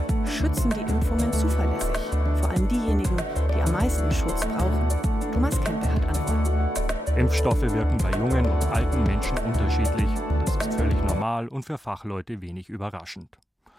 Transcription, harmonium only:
0.08 0.53 E3 medium
0.08 0.53 A3 medium
0.08 0.53 D4 medium
0.08 0.54 F#4 medium
0.56 0.98 B2 medium
0.56 0.98 E3 medium
0.56 0.99 A3 medium
0.56 0.99 D4 medium
0.56 0.99 F#4 medium
1.00 2.52 B2 loud
1.00 2.53 E3 medium
1.00 2.53 A3 medium
1.00 2.54 D4 medium
1.00 2.54 F#4 loud
2.56 3.00 B2 medium
2.56 3.00 E3 medium
2.56 3.01 A3 medium
2.56 3.01 D4 medium
2.56 3.01 F#4 loud
3.04 3.46 B2 medium
3.04 3.46 E3 medium
3.04 3.46 A3 medium
3.04 3.46 D4 medium
3.04 3.46 F#4 medium
3.48 5.00 E3 medium
3.48 5.01 A3 medium
3.48 5.01 D4 medium
3.48 5.02 F#4 loud
5.04 5.48 E3 medium
5.04 5.48 A3 medium
5.04 5.48 D4 medium
5.04 5.49 F#4 loud
5.51 5.93 B2 medium
5.51 5.93 E3 medium
5.51 5.94 A3 medium
5.51 5.94 D4 medium
5.51 5.94 F#4 medium
5.95 6.86 B2 loud
5.95 6.86 E3 medium
5.95 6.87 A3 medium
5.95 6.87 D4 medium
5.99 6.88 F#4 loud
6.89 7.02 B2 medium
6.89 7.02 E3 medium
6.89 7.03 A3 medium
6.89 7.03 D4 medium
6.89 7.03 B4 medium
7.06 7.48 B2 medium
7.06 7.48 E3 medium
7.06 7.48 A3 medium
7.06 7.48 D4 medium
7.06 7.49 B4 medium
7.50 7.95 B2 medium
7.50 7.95 E3 medium
7.50 7.96 A3 medium
7.50 7.96 D4 medium
7.50 7.96 F#4 medium
7.99 8.40 B2 medium
7.99 8.41 E3 medium
7.99 8.41 A3 medium
7.99 8.41 D4 medium
7.99 8.41 F#4 medium
8.43 9.95 E3 medium
8.43 9.95 A3 medium
8.43 9.96 D4 medium
8.43 9.96 F#4 loud
9.98 10.42 E3 medium
9.98 10.43 A3 medium
9.98 10.43 D4 medium
9.98 10.43 F#4 loud
10.46 10.88 B2 medium
10.46 10.88 E3 medium
10.46 10.88 A3 medium
10.46 10.88 D4 medium
10.46 10.89 F#4 medium
10.90 11.22 B2 loud
10.90 11.22 E3 medium
10.90 11.22 A3 medium
10.90 11.22 D4 medium
10.90 11.22 F#4 loud

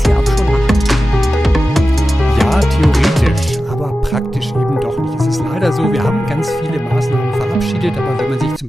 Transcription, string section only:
0.05 1.75 B3 medium
0.05 1.75 D#4 medium
0.05 3.44 G#4 medium
1.76 3.46 C#3 medium
1.76 3.46 C#4 medium
1.76 3.46 E4 medium
3.48 5.17 G#2 medium
3.48 5.17 D#3 medium
3.48 8.56 B3 medium
3.48 8.56 G#4 medium
5.19 6.89 E2 medium
5.19 6.89 E3 medium
6.91 8.56 G#2 medium
6.91 8.56 D#3 medium

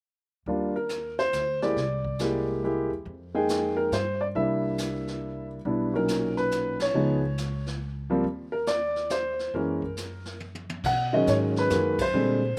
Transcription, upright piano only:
0.47 0.72 G3 soft
0.47 0.73 A#3 soft
0.47 0.73 D4 soft
0.47 0.73 F4 medium
0.76 1.15 A#4 medium
1.19 1.59 C5 medium
1.62 1.75 G#3 soft
1.62 1.75 A#3 medium
1.62 1.76 E4 soft
1.62 1.76 G4 medium
1.62 2.44 D5 medium
2.20 2.62 G#3 medium
2.20 2.62 A#3 soft
2.20 2.62 E4 soft
2.20 2.62 G4 medium
2.64 2.89 G#3 soft
2.64 2.89 A#3 soft
2.64 2.89 E4 soft
2.64 2.89 G4 medium
3.34 3.89 G#3 medium
3.34 3.89 A#3 soft
3.34 3.90 D#4 soft
3.34 3.75 G#4 medium
3.34 3.90 G5 medium
3.77 3.92 A#4 medium
3.93 4.19 C5 medium
4.21 4.26 D5 medium
4.35 5.56 G3 soft
4.35 5.56 A#3 soft
4.35 5.56 D4 soft
4.35 5.56 E4 soft
4.35 5.46 E5 medium
5.65 5.90 G3 soft
5.65 5.91 B3 soft
5.65 5.91 D4 soft
5.65 5.91 E4 medium
5.94 6.86 A#2 soft
5.94 6.86 F#3 soft
5.94 6.86 C#4 soft
5.94 6.86 D#4 medium
5.94 6.34 A#4 medium
6.37 6.77 B4 medium
6.82 7.63 C#5 medium
6.94 7.20 F3 soft
6.94 7.20 G#3 soft
6.94 7.20 B3 soft
6.94 7.20 D#4 medium
8.10 8.23 F3 medium
8.10 8.23 G3 medium
8.10 8.23 A#3 medium
8.10 8.23 C4 medium
8.52 8.66 A#4 medium
8.67 9.12 D5 medium
9.11 9.51 C5 medium
9.55 9.80 E3 medium
9.55 9.80 G#3 soft
9.55 9.80 A#3 soft
9.55 9.80 C#4 medium
9.55 10.37 A#4 medium
10.86 11.11 F#5 medium
11.13 11.68 D#3 medium
11.13 11.68 F#3 medium
11.13 11.68 G#3 medium
11.13 11.69 C#4 medium
11.13 11.28 D#5 medium
11.29 11.35 C#5 medium
11.59 12.02 B4 loud
11.70 11.96 D#3 medium
11.70 11.96 F#3 medium
11.70 11.96 G#3 soft
11.70 11.97 A#3 medium
12.02 12.59 C5 medium
12.14 12.39 D3 medium
12.14 12.39 G3 soft
12.14 12.40 G#3 medium
12.14 12.40 C4 medium

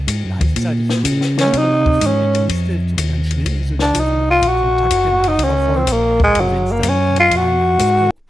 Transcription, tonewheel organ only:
0.07 0.24 G#2 medium
0.24 0.40 F#2 medium
0.39 0.55 D#2 medium
0.56 1.03 A#2 medium
1.04 1.51 C#3 loud
1.53 2.00 C3 medium
2.01 2.48 G#2 medium
2.49 2.96 F2 medium
2.97 3.44 D#2 loud
3.46 3.93 C#2 medium
3.94 4.41 C2 medium
4.42 4.89 A#1 medium
4.90 5.37 F#1 medium
5.38 5.86 C#2 medium
5.86 6.34 A#1 medium
6.35 6.82 F#1 medium
6.83 7.30 F#2 loud
7.31 7.78 F2 medium
7.79 8.11 G#2 medium

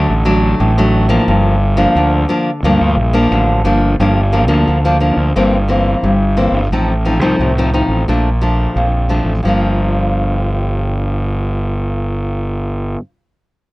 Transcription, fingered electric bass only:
0.09 0.53 A1 medium
0.60 1.18 A1 loud
1.27 1.85 G1 medium
1.95 2.24 D2 medium
2.63 2.78 D2 medium
2.81 2.95 D2 medium
2.96 3.28 A#1 medium
3.31 3.62 A1 medium
3.64 3.95 G1 medium
3.99 4.48 G1 medium
4.48 4.64 D2 medium
4.68 5.11 D2 medium
5.17 5.32 D2 medium
5.36 5.94 G1 medium
6.03 6.47 G1 medium
6.52 6.67 G1 medium
6.70 7.20 A1 medium
7.20 7.35 C2 medium
7.39 7.83 C2 medium
7.88 8.04 A1 medium
8.08 8.66 A#1 medium
8.76 9.19 A#1 medium
9.24 9.40 A1 medium
9.44 12.95 G1 medium

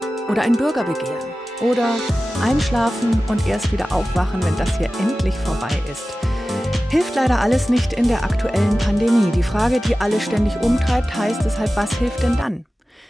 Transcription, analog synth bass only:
2.09 2.19 F#1 loud
2.35 2.45 F#2 medium
2.50 2.81 F#1 medium
3.38 3.48 F#2 medium
3.64 3.74 E2 medium
3.90 4.00 F#1 medium
4.06 4.12 E1 medium
4.42 4.52 F#2 medium
4.57 4.88 F#1 medium
5.20 5.47 A1 medium
5.45 5.55 F#1 medium
6.23 6.33 G1 loud
6.49 6.59 G2 medium
6.64 6.95 G1 medium
7.52 7.62 G2 medium
7.78 7.88 F2 medium
8.04 8.14 G1 medium
8.19 8.26 F1 medium
8.56 8.66 G2 medium
8.71 9.01 G1 medium
9.33 9.61 A#1 medium
9.59 9.69 G1 medium
10.37 10.47 D2 loud
10.63 10.73 D1 medium
10.78 11.08 D2 medium
11.66 11.76 D1 medium
11.92 12.02 C2 medium
12.18 12.28 D2 loud
12.33 12.40 C2 medium

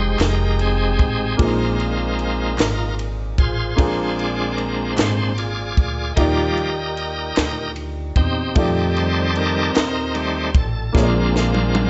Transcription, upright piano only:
0.00 1.34 G#3 medium
0.00 1.35 D#4 medium
0.00 1.35 F4 medium
0.00 1.36 G4 medium
0.00 1.36 C5 medium
1.37 2.54 A#2 medium
1.37 3.73 A#3 medium
1.37 1.45 D4 soft
1.37 3.74 F4 medium
1.37 3.75 G#4 medium
1.37 3.75 C5 medium
1.44 3.77 D#4 medium
3.76 4.93 A#2 medium
3.76 6.12 A#3 medium
3.76 6.12 D4 medium
3.76 6.13 F4 medium
3.76 6.13 G#4 medium
3.76 6.14 C5 medium
6.16 7.33 D#3 medium
6.16 8.51 A#3 medium
6.16 8.52 D#4 medium
6.16 8.52 F4 medium
6.16 8.53 G4 medium
6.20 8.53 D5 medium
8.55 10.90 A3 medium
8.55 10.90 D#4 medium
8.55 10.91 F4 soft
8.55 10.92 G4 medium
8.55 10.92 D5 medium
10.93 11.89 A#2 medium
10.93 11.89 A#3 medium
10.93 11.89 D4 soft
10.93 11.89 F4 medium
10.93 11.89 G#4 soft
10.93 11.02 C#5 medium
11.03 11.89 D5 medium

